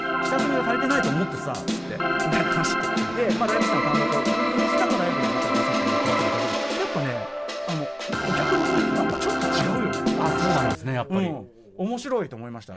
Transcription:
Already playing: D2 D3 F3 C4 E4 F4 G4 C5, riser
0.25 closed hi-hat
0.38 E5, snare, closed hi-hat
0.89 E4 F4 G4 C5, closed hi-hat
1.03 snare, closed hi-hat
1.54 closed hi-hat
1.68 snare, closed hi-hat
2.00 E4 F4 G4 C5
2.19 closed hi-hat
2.32 E4 F4 G4 C5, snare, closed hi-hat
2.52 closed hi-hat
2.64 E4 F4 G4 C5
2.83 E4 F4 G4 C5, closed hi-hat
2.96 C3 D5 E5, snare, closed hi-hat
3.29 snare
3.48 D4 E4 B4 C5, closed hi-hat
3.61 snare, closed hi-hat
3.93 snare
4.12 closed hi-hat
4.25 D4 E4 B4 C5, snare, closed hi-hat
4.57 D4 E4 B4 C5, snare
4.78 closed hi-hat
4.90 snare, closed hi-hat
5.09 D4 E4 B4 C5
5.22 snare
5.42 closed hi-hat
5.54 snare, closed hi-hat
5.73 snare
5.86 snare
6.05 D4 E4 B4 C5, snare, closed hi-hat
6.19 snare, closed hi-hat
6.38 snare
6.40 snare
6.47 snare
6.52 snare
6.70 snare, closed hi-hat
7.48 snare
7.68 snare
7.99 snare
8.12 D2 D3 F3 C4 E4 F4 G4 C5 E5, kick, closed hi-hat, crash, impact
8.63 E4 F4 G4 C5, closed hi-hat
8.77 D2, snare, closed hi-hat
8.95 closed hi-hat
9.10 D2, kick
9.29 closed hi-hat
9.41 E4 F4 G4 C5, closed hi-hat
9.60 C2, snare, closed hi-hat
9.74 E4 F4 G4 C5, kick
9.93 closed hi-hat
10.06 snare, closed hi-hat
10.25 D2 E4 F4 G4 C5, closed hi-hat
10.57 closed hi-hat
10.70 kick, closed hi-hat

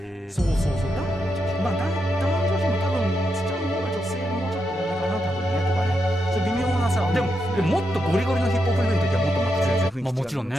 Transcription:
0.38 F#1 F#2 A4 D5 E5, impact, triangle
1.95 A5
4.51 C#5 F#5
6.58 F#1 F#2 B4
7.62 G4 E5
8.65 A4 D5

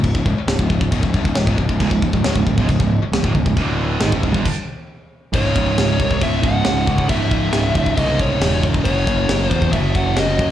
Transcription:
Already playing: C#1 C#2 G#2
0.04 kick, china
0.14 C#1 C#2 G#2, kick
0.25 C#1 C#2 G#2, kick
0.36 muted picked electric bass stroke, muted distorted electric guitar stroke
0.47 C#1 C#2 G#2, snare, china
0.59 C#1 C#2 G#2, kick
0.70 C#1 C#2 G#2, kick
0.80 C#1 C#2 G#2, kick
0.92 C#1 C#2 G#2, kick, china
1.02 C#1 C#2 G#2, kick
1.13 G1 G2 D3, kick
1.24 C#1 C#2 G#2, kick
1.35 C#1 C#2 G#2, snare, china
1.47 C#1 C#2 G#2, kick
1.58 C#1 C#2 G#2, kick
1.69 C#1 C#2 G#2, kick
1.80 C#1 C#2 G#2, kick, china
1.91 C#1 C#2 G#2, kick
2.02 C#1 C#2 G#2, kick
2.13 C#1 C#2 G#2, kick
2.24 D1 D2 A2, snare, china
2.35 C#1 C#2 G#2, kick
2.46 C#1 C#2 G#2, kick
2.57 C#1 C#2 G#2, kick
2.68 C#1 C#2 G#2, kick, china
2.79 C#1 C#2 G#2, kick
3.01 muted picked electric bass stroke, muted distorted electric guitar stroke
3.12 C#1 C#2 G#2, snare, china
3.23 D1 D2 A2, kick
3.34 C#1 C#2 G#2, kick
3.45 C#1 C#2 G#2, kick
3.56 D1 D2 A2 D3, kick, china
4.01 G#1 G#2 D#3, snare, china
4.12 A1 A2 E3, kick
4.23 C#1 C#2 G#2, kick
4.34 G1 G2 D3, kick
4.46 kick, crash
5.33 C#1 C#2 G#2 C#5, kick, crash
5.37 C#3
5.56 C#1, kick, crash
5.78 C#1, snare, crash
5.99 C2, kick, crash
6.11 kick
6.20 C#1 C#2 G#2 C#3 E5, kick, crash
6.43 C#1 F#5, kick, crash
6.65 C#1, snare, crash
6.87 C#2, kick, crash
6.98 kick
7.09 C#1 C#2 G#2 E5, kick, crash
7.13 C#3
7.31 C#1, kick, crash
7.53 C#1, snare, crash
7.74 C#1, kick, crash
7.86 kick
7.96 C2 C#2 G#2 C#3 D#5, kick, crash
8.19 C#5, kick, crash
8.41 E1, snare, crash
8.63 kick, crash
8.74 kick
8.84 F#1 F#2 C#3 F#3 C#5, kick, crash
9.06 F#1, kick, crash
9.28 F#1, snare, crash
9.46 E2 C5
9.51 kick, crash
9.62 kick
9.72 F#1 F#2 C#3 E5, kick, crash
9.76 F#3
9.95 F#1 F#5, kick, crash
10.17 F#1 D#5, snare, crash
10.38 F#2, kick, crash

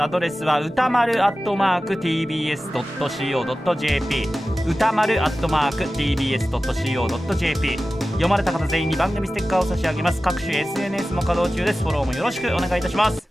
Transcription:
Already playing: C3 E3 A3 D4
0.12 A3
0.22 A3
0.80 G3
0.90 E4
1.13 C4
1.26 E4
1.36 G4
1.59 C4
1.82 A3
1.95 A3
2.05 A3, noise sweep
2.64 G3
2.74 E4
2.97 C4
3.09 E4
3.19 G4
3.42 C4
3.65 A3
3.78 A3
3.88 A1 C3 E3 A3 E4, kick, ride
4.01 snare
4.11 A1, snare, ride
4.24 ride
4.34 A2, snare, ride
4.47 G3, kick
4.57 E4, kick, ride
4.70 G1, snare
4.80 C4, ride
4.93 E4
5.03 G4, ride
5.16 E2
5.26 A1 C4, snare, open hi-hat
5.39 snare
5.49 A3, ride
5.62 A3, snare
5.72 A1 A3, ride
5.84 snare
5.94 A1, ride
6.07 kick
6.17 A2, snare, ride
6.30 G3
6.40 E4, kick, ride
6.53 G1
6.63 C4, ride
6.76 A2 E4
6.86 G4, ride
6.99 E2
7.09 C4, snare, ride
7.32 A2 A3, kick, ride
7.45 A3, snare
7.55 A1 A3, kick, ride
7.68 snare
7.77 A1, snare, ride
7.91 ride
8.00 A2, snare, ride
8.13 G3, kick
8.23 E4, snare, ride
8.36 G1, ride
8.46 C4, snare, ride
8.59 E4, kick
8.69 G4, ride
8.82 E2
8.92 A1 C4, snare, open hi-hat
9.06 snare
9.15 A3
9.28 A3
9.38 A1 A3, ride
9.51 snare
9.61 A1, ride
9.74 kick
9.84 A2, snare, ride
9.97 G3
10.07 E4, kick, ride
10.19 G1
10.30 C4, ride
10.42 A2 E4
10.53 G4, ride
10.75 C4, snare, ride
10.98 A3, snare, ride
11.11 C2 A3
11.21 A1 A3 B3, kick, ride
11.34 snare
11.44 A1, snare, ride
11.57 ride
11.67 A2, snare, ride
11.79 G3, kick
11.90 E4, kick, ride
12.02 G1, snare
12.13 C4, ride
12.25 E4
12.36 G4, ride
12.48 E2
12.58 A1 C4, snare, open hi-hat
12.72 snare
12.81 A3, ride
12.94 A3, snare
13.04 A1 A3, ride

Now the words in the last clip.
アドレスは歌丸アットマーク tbs.co.jp 歌丸アットマーク tbs.co.jp 読まれた方全員に番組ステッカーを差し上げます。各種 SNS も稼働中です。フォローもよろしくお願いいたします。